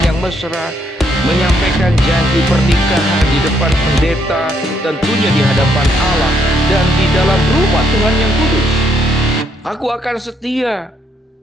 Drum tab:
CC |x---x---x---x---|x---x---x---x---|x---x---------x-|----------------|
SD |--------o-------|--------o-------|-----o--o-------|----------------|
T1 |----------------|----------------|----------oo----|----------------|
T2 |----------------|----------------|------------o---|----------------|
BD |o-------o---o---|o-----o---o---o-|o-------------o-|----------------|

CC |----------------|
SD |----------------|
T1 |----------------|
T2 |----------------|
BD |----------------|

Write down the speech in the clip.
yang mesra, menyampaikan janji pernikahan di depan pendeta, tentunya di hadapan Allah dan di dalam rumah Tuhan yang kudus. Aku akan setia